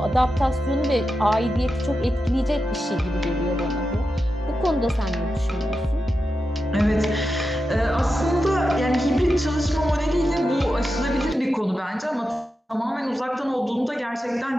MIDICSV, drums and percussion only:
0, 0, Header, 1, 2, 480
1, 0, Start_track
1, 0, Key_signature, -1, "minor"
1, 0, Tempo, 476190
1, 371, Time_signature, 4, 2, 24, 8
1, 11417, End_track
2, 0, Start_track
2, 0, Title_t, "Drums"
2, 132, Note_on_c, 9, 36, 92
2, 233, Note_off_c, 9, 36, 0
2, 371, Note_on_c, 9, 36, 125
2, 371, Note_on_c, 9, 42, 72
2, 471, Note_off_c, 9, 42, 0
2, 472, Note_off_c, 9, 36, 0
2, 849, Note_on_c, 9, 42, 91
2, 950, Note_off_c, 9, 42, 0
2, 1090, Note_on_c, 9, 42, 74
2, 1100, Note_on_c, 9, 37, 104
2, 1190, Note_off_c, 9, 42, 0
2, 1201, Note_off_c, 9, 37, 0
2, 1332, Note_on_c, 9, 42, 95
2, 1337, Note_on_c, 9, 26, 126
2, 1433, Note_off_c, 9, 42, 0
2, 1438, Note_off_c, 9, 26, 0
2, 1570, Note_on_c, 9, 36, 107
2, 1671, Note_off_c, 9, 36, 0
2, 1699, Note_on_c, 9, 37, 90
2, 1800, Note_off_c, 9, 37, 0
2, 1813, Note_on_c, 9, 42, 77
2, 1913, Note_off_c, 9, 42, 0
2, 2052, Note_on_c, 9, 36, 91
2, 2153, Note_off_c, 9, 36, 0
2, 2290, Note_on_c, 9, 42, 71
2, 2291, Note_on_c, 9, 36, 120
2, 2391, Note_off_c, 9, 42, 0
2, 2392, Note_off_c, 9, 36, 0
2, 2770, Note_on_c, 9, 42, 94
2, 2871, Note_off_c, 9, 42, 0
2, 3010, Note_on_c, 9, 36, 99
2, 3010, Note_on_c, 9, 42, 73
2, 3021, Note_on_c, 9, 37, 104
2, 3111, Note_off_c, 9, 36, 0
2, 3111, Note_off_c, 9, 42, 0
2, 3121, Note_off_c, 9, 37, 0
2, 3252, Note_on_c, 9, 42, 91
2, 3258, Note_on_c, 9, 26, 127
2, 3353, Note_off_c, 9, 42, 0
2, 3358, Note_off_c, 9, 26, 0
2, 3618, Note_on_c, 9, 37, 93
2, 3719, Note_off_c, 9, 37, 0
2, 3732, Note_on_c, 9, 42, 71
2, 3833, Note_off_c, 9, 42, 0
2, 3972, Note_on_c, 9, 36, 89
2, 4073, Note_off_c, 9, 36, 0
2, 4211, Note_on_c, 9, 36, 125
2, 4211, Note_on_c, 9, 42, 71
2, 4312, Note_off_c, 9, 36, 0
2, 4312, Note_off_c, 9, 42, 0
2, 4690, Note_on_c, 9, 42, 95
2, 4791, Note_off_c, 9, 42, 0
2, 4930, Note_on_c, 9, 36, 98
2, 4930, Note_on_c, 9, 46, 54
2, 4931, Note_on_c, 9, 42, 43
2, 4941, Note_on_c, 9, 37, 104
2, 4992, Note_off_c, 9, 42, 0
2, 4992, Note_on_c, 9, 42, 54
2, 5031, Note_off_c, 9, 36, 0
2, 5031, Note_off_c, 9, 46, 0
2, 5042, Note_off_c, 9, 37, 0
2, 5052, Note_off_c, 9, 42, 0
2, 5052, Note_on_c, 9, 42, 67
2, 5112, Note_off_c, 9, 42, 0
2, 5112, Note_on_c, 9, 42, 77
2, 5173, Note_off_c, 9, 42, 0
2, 5173, Note_on_c, 9, 42, 93
2, 5178, Note_on_c, 9, 26, 127
2, 5274, Note_off_c, 9, 42, 0
2, 5279, Note_off_c, 9, 26, 0
2, 5411, Note_on_c, 9, 36, 101
2, 5512, Note_off_c, 9, 36, 0
2, 5539, Note_on_c, 9, 37, 97
2, 5640, Note_off_c, 9, 37, 0
2, 5653, Note_on_c, 9, 42, 77
2, 5753, Note_off_c, 9, 42, 0
2, 5777, Note_on_c, 9, 37, 99
2, 5878, Note_off_c, 9, 37, 0
2, 5892, Note_on_c, 9, 36, 93
2, 5993, Note_off_c, 9, 36, 0
2, 6131, Note_on_c, 9, 36, 121
2, 6131, Note_on_c, 9, 42, 69
2, 6232, Note_off_c, 9, 36, 0
2, 6232, Note_off_c, 9, 42, 0
2, 6610, Note_on_c, 9, 42, 89
2, 6711, Note_off_c, 9, 42, 0
2, 6850, Note_on_c, 9, 36, 96
2, 6851, Note_on_c, 9, 42, 75
2, 6861, Note_on_c, 9, 37, 103
2, 6951, Note_off_c, 9, 36, 0
2, 6952, Note_off_c, 9, 42, 0
2, 6962, Note_off_c, 9, 37, 0
2, 7093, Note_on_c, 9, 42, 94
2, 7098, Note_on_c, 9, 26, 124
2, 7193, Note_off_c, 9, 42, 0
2, 7199, Note_off_c, 9, 26, 0
2, 7459, Note_on_c, 9, 37, 92
2, 7560, Note_off_c, 9, 37, 0
2, 7572, Note_on_c, 9, 42, 76
2, 7673, Note_off_c, 9, 42, 0
2, 7812, Note_on_c, 9, 36, 92
2, 7913, Note_off_c, 9, 36, 0
2, 8051, Note_on_c, 9, 36, 126
2, 8051, Note_on_c, 9, 42, 71
2, 8152, Note_off_c, 9, 36, 0
2, 8152, Note_off_c, 9, 42, 0
2, 8530, Note_on_c, 9, 42, 94
2, 8631, Note_off_c, 9, 42, 0
2, 8770, Note_on_c, 9, 42, 74
2, 8781, Note_on_c, 9, 37, 105
2, 8871, Note_off_c, 9, 42, 0
2, 8881, Note_off_c, 9, 37, 0
2, 9012, Note_on_c, 9, 42, 94
2, 9018, Note_on_c, 9, 26, 127
2, 9113, Note_off_c, 9, 42, 0
2, 9118, Note_off_c, 9, 26, 0
2, 9251, Note_on_c, 9, 36, 103
2, 9351, Note_off_c, 9, 36, 0
2, 9378, Note_on_c, 9, 37, 98
2, 9479, Note_off_c, 9, 37, 0
2, 9492, Note_on_c, 9, 42, 73
2, 9593, Note_off_c, 9, 42, 0
2, 9732, Note_on_c, 9, 36, 91
2, 9833, Note_off_c, 9, 36, 0
2, 9971, Note_on_c, 9, 36, 127
2, 9971, Note_on_c, 9, 42, 74
2, 10071, Note_off_c, 9, 42, 0
2, 10072, Note_off_c, 9, 36, 0
2, 10450, Note_on_c, 9, 42, 93
2, 10550, Note_off_c, 9, 42, 0
2, 10689, Note_on_c, 9, 42, 75
2, 10690, Note_on_c, 9, 36, 101
2, 10700, Note_on_c, 9, 37, 105
2, 10790, Note_off_c, 9, 36, 0
2, 10790, Note_off_c, 9, 42, 0
2, 10801, Note_off_c, 9, 37, 0
2, 10932, Note_on_c, 9, 42, 89
2, 10937, Note_on_c, 9, 26, 127
2, 11033, Note_off_c, 9, 42, 0
2, 11038, Note_off_c, 9, 26, 0
2, 11298, Note_on_c, 9, 37, 94
2, 11399, Note_off_c, 9, 37, 0
2, 11417, End_track
0, 0, End_of_file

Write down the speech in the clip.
Adaptasyonu ve aidiyeti çok etkileyecek bir şey gibi geliyor bana bu. Bu konuda sen ne düşünüyorsun? Evet, aslında yani hibrit çalışma modeliyle bu aşılabilir bir konu bence ama tamamen uzaktan olduğunda gerçekten